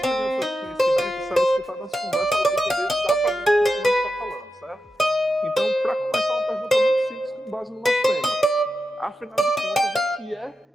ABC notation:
X:1
M:4/4
L:1/8
Q:1/4=157
K:Fdor
V:1 name="Cuban tres"
C2 E2 c F2 c | [K:Eb] z2 f d (3e d e f e | d F A c =B3 z | z2 e3 c3 |
e3 c3 z2 | z =B c e d z3 | z d e g f z3 |]